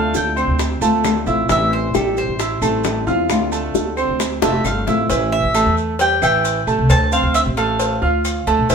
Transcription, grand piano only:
Already playing: A3 A4 A5
0.36 C4 C5 C6
0.81 A3 A4 A5
1.27 E4 E5 E6
1.49 E3 E4 E5
1.94 G3 G4 G5
2.39 E4 E5 E6
2.62 A3 A4 A5
3.07 F4 F5 F6
3.52 A3 A4 A5
3.97 C4 C5 C6
4.42 A3 A4 A5
4.87 E4 E5 E6
5.10 E3 E4 E5
5.54 A3 A4 A5
5.99 G3 G4 G5
6.22 E3 E4 E5
6.67 A3 A4 A5
7.12 C4 C5 C6
7.57 A3 A4 A5
8.02 F4 F5 F6
8.47 A3 A4 A5
8.69 E3 E4 E5

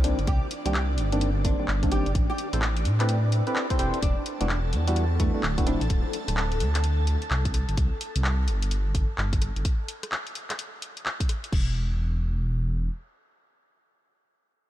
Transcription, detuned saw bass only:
Already playing: C2
0.19 G1
0.27 C2
0.66 C2
0.98 G1
1.68 G1
2.06 G1
2.15 A1
2.53 A1
2.85 A2
3.79 E1
4.03 E1
4.41 E1
4.73 E2
5.43 D1
5.81 A1
5.90 D1
6.28 D1
6.60 D2
7.31 C2
7.69 G1
7.77 C2
8.16 C2
8.48 G1
9.18 G1
9.56 G1
11.53 E1

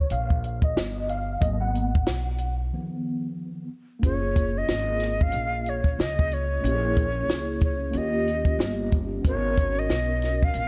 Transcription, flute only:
4.04 C#5
4.58 D#5
5.22 F5
5.69 C#5
6.00 D#5
6.33 C#5
7.64 C#5
7.97 D#5
9.27 C#5
9.79 D#5
10.44 F5

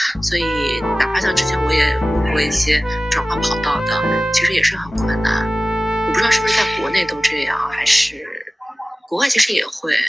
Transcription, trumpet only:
0.41 B4
0.81 A4
0.94 G4
1.21 A4
2.84 B4
3.24 A4
3.38 B4
3.78 C5
4.97 A4

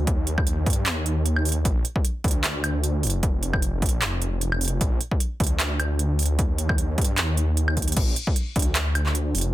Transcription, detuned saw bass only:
0.07 D#2
0.66 G2
0.86 D#2
1.65 A#1
2.24 D2
3.03 F1
3.82 A#1
4.02 F1
4.81 A#1
5.40 D2
6.39 D#2
6.98 G2
7.18 D#2
7.97 A#1
8.56 D2
9.35 F1

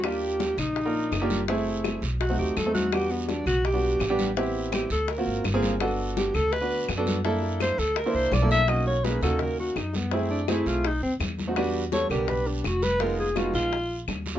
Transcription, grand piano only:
0.04 A#3 D4 F4 G4
0.85 A#3 D4 F4 A#4
1.21 A#3 D4 F4 G4
1.49 A3 C4 E4 G#4
2.29 A3 C4 D#4 F#4
2.66 A3 C4 D#4 A4
2.93 G3 B3 D4 F#4
3.74 G3 B3 D4 F#4
4.10 G3 B3 D4 G4
4.37 B3 C4 E4 G4
5.18 A#3 C4 F4 F#4
5.54 A#3 C4 F4 G#4
5.81 B3 D4 F#4 A4
6.61 B3 D4 F#4 B4
6.98 B3 D4 F#4 A4
7.25 A#3 D4 E4 A4
8.06 A#3 D4 E4 C5
8.42 A#3 D4 E4 A4
8.69 A#3 C#4 D#4 F#4
9.04 A#3 C#4 D#4 G#4
9.22 A#3 C#4 D#4 F#4
10.13 A3 C4 E4 G#4
10.49 A3 C4 E4 G#4
11.47 A3 C4 D#4 F#4
11.57 G3 B3 D4 F#4
11.93 G3 B3 D4 A4
12.11 G3 B3 D4 G4
13.01 G#3 B3 D#4 F4
13.36 G#3 B3 D#4 F4
14.35 F#3 G#3 D4 F4

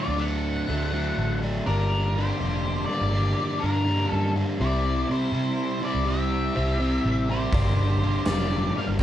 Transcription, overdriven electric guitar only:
Already playing: D3 F#3 A3 D4
0.17 D3 F#3 A3 D4
0.69 D3 F#3 A3 D4
0.93 D3 F#3 A3 D4
1.42 D3 F#3 A3 D4
1.65 G2 D3 G3 A#3 D4
2.16 G2 D3 G3 A#3 D4
2.38 G2 D3 G3 A#3 D4
2.88 G2 D3 G3 A#3 D4
3.12 G2 D3 G3 A#3 D4
3.62 G2 D3 G3 A#3 D4
3.85 G2 D3 G3 A#3 D4
4.35 G2 D3 G3 A#3 D4
4.59 C3 G3 C4 E4
5.08 C3 G3 C4 E4
5.32 C3 G3 C4 E4
5.82 C3 G3 C4 E4
6.05 C3 G3 C4 E4
6.54 C3 G3 C4 E4
6.79 C3 G3 C4 E4
7.29 C3 G3 C4 E4
7.52 G2 D3 G3 A#3 D4
8.02 G2 D3 G3 A#3 D4
8.26 G2 D3 G3 A#3 D4
8.76 G2 D3 G3 A#3 D4

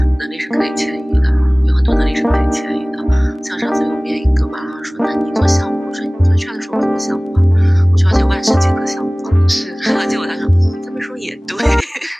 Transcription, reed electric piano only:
Already playing: A#3 D4 D#4 G4
0.50 A#3 D4
0.57 D#4 G4
1.88 A#3 D4 D#4
1.93 G4
2.24 A#3 D4
2.31 D#4 G4
3.62 A#3 D4
3.69 D#4 G4
5.00 A#3 D4 D#4
5.04 G4
5.36 A3 C4
5.42 D4 G4
6.73 A3 C4
6.79 D4 G4
8.11 A3 C4 D4
8.16 G4
8.47 A3 C4
8.54 D4 G4
9.86 A3 C4
9.92 D4 G4
11.60 A#3 D4
11.66 D#4 G4

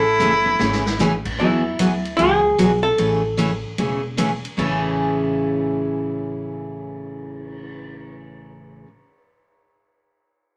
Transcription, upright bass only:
Already playing: A1
0.20 F#1
0.59 G#1
0.99 A1
1.40 E2
1.79 D2
2.19 C#2
2.59 B1
2.99 A1
3.78 E1
4.58 A1

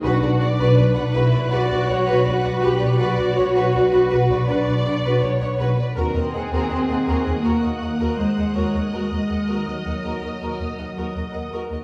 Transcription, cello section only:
0.04 D4
1.14 E4
1.52 F#4
2.63 G4
3.00 F#4
4.47 D4
5.96 C4
7.44 A#3
8.18 G#3
8.92 G#3
9.66 F#3

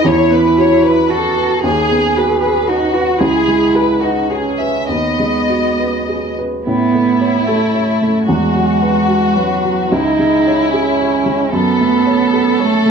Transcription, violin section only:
0.06 C#5
0.32 B4
0.58 C#5
0.85 B4
1.10 A4
1.62 G#4
2.16 B4
2.42 B4
2.68 F#4
3.20 G#4
3.75 B4
4.02 F#4
4.32 G#4
4.59 E5
4.89 D#5
6.66 E4
8.28 F#4
9.91 E4
11.53 A4

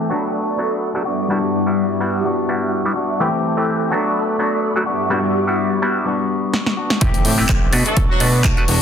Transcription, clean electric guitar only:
Already playing: E3 A3 C4
0.09 D4 F#4
0.13 A3
1.05 B3 D4 F#4
1.28 G3 B3 D4
1.32 F#4
2.24 G3 B3 D4 F#4
2.96 B3 D4 F#4
3.20 E3 A3 C4 G4
3.91 D4 F#4
3.95 A3
4.86 B3 D4 F#4
5.10 G3 B3 D4
5.14 F#4
6.05 G3 B3 D4 F#4
6.77 B3 D4 F#4
7.01 E3 A3 C4 G4
7.25 E3 A3 C4 G4
7.38 A3 C4 G4
7.49 E3 A3 C4 G4
7.72 A3 D4 F#4
7.85 D4 F#4
8.09 D4 F#4
8.20 A3 D4 F#4
8.33 D4 F#4
8.44 A3 D4 F#4
8.57 D4 F#4
8.68 G3 B3 D4 F#4

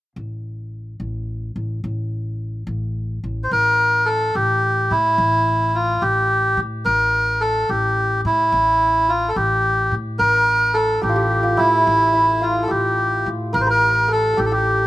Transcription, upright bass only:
0.16 A1
1.00 A1
1.56 A1
1.84 A1
2.67 A1
3.24 A1
3.51 A1
4.35 A1
4.91 A2
5.18 A1
6.02 A1
6.57 A2
6.86 A1
7.69 A1
8.25 A2
8.52 A1
9.36 A1
9.92 A2
10.19 A1
11.03 A1
11.59 A2
11.87 A1
12.71 A1
13.26 A2
13.54 A1
14.38 A1

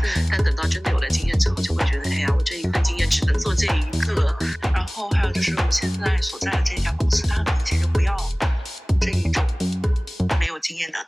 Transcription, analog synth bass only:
0.16 E2
0.63 E2
0.75 E2
0.86 E2
1.10 E2
1.22 E1
1.34 F#2
1.46 F#2
1.57 F#2
1.70 E2
2.05 F#2
2.64 F#2
2.99 F#1
3.11 E2
3.22 E2
3.34 E2
3.46 E2
3.58 E2
3.93 E2
4.40 E2
4.53 E2
4.64 E2
4.76 E2
5.11 F#2
5.24 F#2
5.35 F#2
5.47 E2
5.82 F#2
6.42 F#2
6.77 F#1
6.89 E2
7.00 E2
7.12 E2
7.24 E2
7.36 E2
7.71 E2
8.07 E1
8.89 F#2
9.01 F#2
9.13 F#2
9.25 E2
9.60 F#2
10.20 F#2

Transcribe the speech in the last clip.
对但等到真的有了经验之后，就会觉得，哎呀，我这一份经验只能做这一个。嗯然后还有就是我现在所在的这一家公司，它很明显就不要这一种嗯没有经验的。